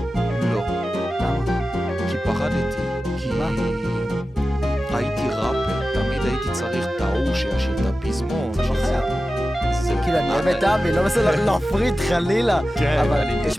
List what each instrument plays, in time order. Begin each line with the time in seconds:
0.02 accordion A#4
0.14 upright bass A#1, steel-string acoustic guitar F3 G#3 C#4 F4 A#4, accordion G#4, clarinet F5
0.30 clarinet C#5
0.41 steel-string acoustic guitar F3 G#3 C#4 F4 A#4
0.56 clarinet F5
0.66 upright bass F2, steel-string acoustic guitar F3 G#3 C#4 F4 A#4
0.83 clarinet D#5
0.93 steel-string acoustic guitar F3 G#3 C#4 F4 A#4, accordion G4
1.10 clarinet F5
1.19 upright bass A#1, steel-string acoustic guitar F3 G#3 C#4 F4 A#4
1.46 steel-string acoustic guitar F3 G#3 C#4 F4 A#4, clarinet G5
1.60 clarinet F5
1.73 upright bass F2, steel-string acoustic guitar F3 G#3 C#4 F4 A#4
1.89 clarinet C#5
1.98 steel-string acoustic guitar F3 G#3 C#4 F4 A#4
2.12 clarinet C5
2.25 upright bass F1, steel-string acoustic guitar F3 C4 D#4 G#4, accordion G#4
2.39 clarinet C5
2.51 steel-string acoustic guitar F3 C4 D#4 G#4
2.77 upright bass C2, steel-string acoustic guitar F3 C4 D#4 G#4
3.03 steel-string acoustic guitar F3 C4 D#4 G#4, accordion C5
3.30 upright bass F1, steel-string acoustic guitar F3 C4 D#4 G#4, accordion A#4
3.57 steel-string acoustic guitar F3 C4 D#4 G#4
3.84 upright bass A#1, steel-string acoustic guitar F3 C4 D#4 G#4
4.09 upright bass C2, steel-string acoustic guitar F3 C4 D#4 G#4
4.36 upright bass C#2, steel-string acoustic guitar C#3 G#3 B3 F4 G#4, accordion G#4
4.62 steel-string acoustic guitar C#3 G#3 B3 F4 G#4, clarinet D#5
4.77 clarinet C#5
4.89 upright bass G#1, steel-string acoustic guitar C#3 G#3 B3 F4 G#4
5.01 clarinet D#5
5.17 steel-string acoustic guitar C#3 G#3 B3 F4 G#4
5.30 clarinet E5
5.40 upright bass C2, steel-string acoustic guitar C3 G3 A#3 E4 G4, accordion G4
5.54 clarinet E5
5.68 steel-string acoustic guitar C3 G3 A#3 E4 G4
5.81 clarinet C5
5.94 upright bass G1, steel-string acoustic guitar C3 G3 A#3 E4 G4
6.18 steel-string acoustic guitar C3 G3, clarinet A#4
6.22 steel-string acoustic guitar A#3 E4 G4
6.32 clarinet G#4
6.46 upright bass F2, steel-string acoustic guitar F3 C4 D#4 G#4, accordion F4
6.59 clarinet C5
6.73 steel-string acoustic guitar F3 C4 D#4 G#4
6.98 upright bass C2, steel-string acoustic guitar F3 C4 D#4 G#4, clarinet A#4
7.14 clarinet C5
7.25 steel-string acoustic guitar F3 C4 D#4 G#4, accordion D#4
7.51 upright bass C2, steel-string acoustic guitar C3 G3 A#3 E4 G4, accordion E4
7.77 upright bass C2, steel-string acoustic guitar C3 G3 A#3 E4 G4
8.03 upright bass C#2, steel-string acoustic guitar C3 G3 A#3 E4 G4, accordion G4
8.19 accordion F4
8.29 upright bass E2, steel-string acoustic guitar C3 G3 A#3 E4 G4, accordion E4
8.56 upright bass F1, steel-string acoustic guitar F3 C4 D#4 G#4, accordion G4, clarinet D#5
8.74 clarinet C5
8.83 steel-string acoustic guitar F3 C4 D#4 G#4
9.01 clarinet F5
9.08 upright bass C2, steel-string acoustic guitar F3 C4 D#4 G#4
9.28 clarinet D#5
9.36 steel-string acoustic guitar F3 C4 D#4 G#4
9.54 clarinet F5
9.61 upright bass A#1, steel-string acoustic guitar F3 G#3 C#4 F4 A#4, accordion F4
9.86 steel-string acoustic guitar F3 G#3 C#4 F4 A#4, clarinet F5
9.94 clarinet G5
10.07 clarinet F5
10.15 upright bass F1, steel-string acoustic guitar F3 G#3 C#4 F4 A#4
10.35 clarinet C#5
10.41 steel-string acoustic guitar F3 G#3 C#4 F4 A#4
10.61 clarinet C5
10.66 upright bass F1, steel-string acoustic guitar F3 C4 D#4 G#4, accordion G#4
10.85 clarinet C5
10.93 steel-string acoustic guitar F3 C4 D#4 G#4
11.19 upright bass C2, steel-string acoustic guitar F3 C4 D#4 G#4
11.45 steel-string acoustic guitar F3 C4 D#4 G#4, accordion C5
11.61 accordion A#4
11.71 upright bass F1, steel-string acoustic guitar F3 C4 D#4 G#4, accordion G#4
11.98 steel-string acoustic guitar F3 C4 D#4 G#4, accordion G4
12.22 upright bass C2, steel-string acoustic guitar F3 C4 D#4 G#4, accordion F4
12.49 steel-string acoustic guitar F3 C4 D#4 G#4, accordion G#4
12.63 accordion A#4
12.75 upright bass A#1, steel-string acoustic guitar F3 G#3 C#4 F4 A#4, accordion G#4, clarinet F5
12.91 clarinet C#5
13.03 steel-string acoustic guitar F3 G#3 C#4 F4 A#4
13.15 clarinet F5
13.29 upright bass F1, steel-string acoustic guitar F3 G#3 C#4 F4 A#4
13.43 clarinet D#5
13.48 accordion F#4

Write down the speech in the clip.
לא, למה? כי פחדתי. כי? הייתי ראפר, תמיד הייתי צריך את ההוא שישיר את הפזמון. אתה לא חייב. זהו. כאילו, אני אה, אוהב את אבי, לא מנסה לה- להפריד חלילה, כן, אבל אני יש